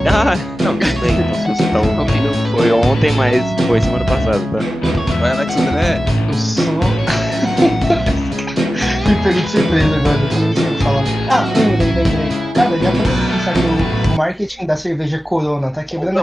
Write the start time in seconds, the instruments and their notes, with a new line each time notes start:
Already playing: overdriven electric guitar C#5
0.09 picked electric bass C#2, clean electric guitar C#3, overdriven electric guitar C#3 G#3 C#4, kick, closed hi-hat
0.34 overdriven electric guitar C#3 G#3, picked electric bass C#3, clean electric guitar G#3, closed hi-hat
0.59 overdriven electric guitar C#3 G#3, clean electric guitar B3, snare, closed hi-hat
0.83 picked electric bass B1, overdriven electric guitar C#3 G#3 B4, clean electric guitar E4, closed hi-hat
0.96 overdriven electric guitar C#5
1.08 picked electric bass E2, clean electric guitar E3, overdriven electric guitar E3 G#3 B3 E5, kick, closed hi-hat
1.33 overdriven electric guitar E3 G#3, clean electric guitar G#3, closed hi-hat
1.46 overdriven electric guitar F#5
1.58 clean electric guitar E3, overdriven electric guitar E3 G#3, snare, closed hi-hat
1.72 picked electric bass E2
1.83 overdriven electric guitar E3 G#3 E5, clean electric guitar G#3, kick, closed hi-hat
1.98 picked electric bass B1
2.08 picked electric bass A1, clean electric guitar A2, overdriven electric guitar A3 C#4 E4 C#5, kick, closed hi-hat
2.33 picked electric bass A2, clean electric guitar G#3, overdriven electric guitar A3 C#4, closed hi-hat
2.45 overdriven electric guitar B4
2.58 overdriven electric guitar A3 C#4 A4, clean electric guitar C#4, snare, closed hi-hat
2.82 picked electric bass A1, clean electric guitar A2, overdriven electric guitar A3 C#4 F#4, kick, closed hi-hat
2.96 overdriven electric guitar B4
3.07 picked electric bass A1, clean electric guitar A2, overdriven electric guitar A3 C#4 F#4 A4, closed hi-hat
3.32 clean electric guitar F#3, overdriven electric guitar A3 C#4 E5, closed hi-hat
3.57 clean electric guitar A2, overdriven electric guitar A3 C#4, snare, closed hi-hat
3.71 picked electric bass A1
3.83 clean electric guitar F#3, overdriven electric guitar A3 C#4, kick, closed hi-hat
3.96 picked electric bass C2
4.07 picked electric bass C#2, overdriven electric guitar C#3 G#3 C#4, clean electric guitar C#3, kick, closed hi-hat
4.32 overdriven electric guitar C#3 G#3, picked electric bass C#3, clean electric guitar G#3, closed hi-hat
4.57 overdriven electric guitar C#3 G#3, clean electric guitar B3, snare
4.82 picked electric bass D#2, overdriven electric guitar C#3 G#3 B4, clean electric guitar E4, snare
4.95 overdriven electric guitar C#5, kick
5.07 picked electric bass E2, overdriven electric guitar E3 G#3 B3 E5, clean electric guitar E3, kick, closed hi-hat
5.32 overdriven electric guitar E3 G#3, clean electric guitar G#3, closed hi-hat
5.46 overdriven electric guitar F#5, snare
5.57 overdriven electric guitar E3 G#3, clean electric guitar E3, snare, closed hi-hat
5.71 picked electric bass E2
5.82 overdriven electric guitar E3 G#3 E5, clean electric guitar G#3, kick, closed hi-hat
5.95 picked electric bass B1
6.06 picked electric bass A1, clean electric guitar A2, overdriven electric guitar A3 C#4 E4, kick, closed hi-hat
6.32 picked electric bass A2, clean electric guitar G#3, overdriven electric guitar A3 C#4, closed hi-hat
6.56 overdriven electric guitar A3 C#4, clean electric guitar C#4, snare, closed hi-hat
6.81 picked electric bass A1, clean electric guitar A2, overdriven electric guitar A3 C#4 F#4, kick, snare, closed hi-hat
6.86 overdriven electric guitar B4
6.99 overdriven electric guitar C#5
7.07 picked electric bass A1, clean electric guitar A2, overdriven electric guitar A3 C#4 F#4, closed hi-hat
7.11 overdriven electric guitar E5
7.31 clean electric guitar F#3, overdriven electric guitar A3 C#4, closed hi-hat
7.46 overdriven electric guitar F#5, snare
7.57 clean electric guitar A2, overdriven electric guitar A3 C#4, snare, closed hi-hat
7.70 picked electric bass A1
7.81 clean electric guitar F#3, overdriven electric guitar A3 C#4 E5, kick, closed hi-hat
7.95 picked electric bass B1
8.06 picked electric bass C#2, overdriven electric guitar C#3 G#3 C#4, clean electric guitar C#3, kick, closed hi-hat
8.31 overdriven electric guitar C#3 G#3, picked electric bass C#3, clean electric guitar G#3, closed hi-hat
8.56 overdriven electric guitar C#3 G#3, clean electric guitar B3, snare, closed hi-hat
8.81 picked electric bass B1, overdriven electric guitar C#3 G#3 F#4, clean electric guitar E4, closed hi-hat
8.95 overdriven electric guitar G#4
9.05 picked electric bass E2, overdriven electric guitar E3 G#3 B3, clean electric guitar E3, kick, closed hi-hat
9.31 overdriven electric guitar E3 G#3, clean electric guitar G#3, closed hi-hat
9.43 overdriven electric guitar B4
9.55 overdriven electric guitar E3 G#3, clean electric guitar E3, snare, closed hi-hat
9.69 picked electric bass E2
9.80 overdriven electric guitar E3 G#3 C#5, clean electric guitar G#3, kick, closed hi-hat
9.94 picked electric bass B1
10.05 picked electric bass A1, clean electric guitar A2, overdriven electric guitar A3 C#4 E4 B4, kick, closed hi-hat
10.31 picked electric bass A2, clean electric guitar G#3, overdriven electric guitar A3 C#4 A4, closed hi-hat
10.56 overdriven electric guitar A3 C#4, clean electric guitar C#4, snare, closed hi-hat
10.80 picked electric bass A1, clean electric guitar A2, overdriven electric guitar A3 C#4 F#4 G#4, kick, closed hi-hat
11.05 picked electric bass A1, clean electric guitar A2, overdriven electric guitar A3 C#4 F#4, closed hi-hat
11.30 clean electric guitar F#3, overdriven electric guitar A3 C#4 F#4, closed hi-hat
11.44 snare
11.55 clean electric guitar A2, overdriven electric guitar A3 C#4, snare, closed hi-hat
11.69 picked electric bass A1
11.80 clean electric guitar F#3, overdriven electric guitar A3 C#4 E4, kick, closed hi-hat
11.94 picked electric bass C#2
12.05 picked electric bass C#2, clean electric guitar C#3, overdriven electric guitar C#3 G#3 C#4, kick, closed hi-hat
12.30 overdriven electric guitar C#3 G#3, picked electric bass C#3, clean electric guitar G#3, closed hi-hat
12.55 overdriven electric guitar C#3 G#3 B4, clean electric guitar B3, snare, closed hi-hat
12.79 picked electric bass A#1, overdriven electric guitar C#3 G#3 B4, clean electric guitar E4, snare
12.94 snare
13.04 picked electric bass B1, clean electric guitar B2 F#3 A3, overdriven electric guitar B2 B4, kick, crash
13.29 clean electric guitar B2 F#3, overdriven electric guitar A3 A4
13.54 picked electric bass B1, clean electric guitar B2 F#3, overdriven electric guitar F#4, snare, open hi-hat
13.79 clean electric guitar B2 F#3 A3, overdriven electric guitar A3 B4, kick
13.93 picked electric bass A1
14.04 clean electric guitar B2 F#3, overdriven electric guitar E3 B4, kick, open hi-hat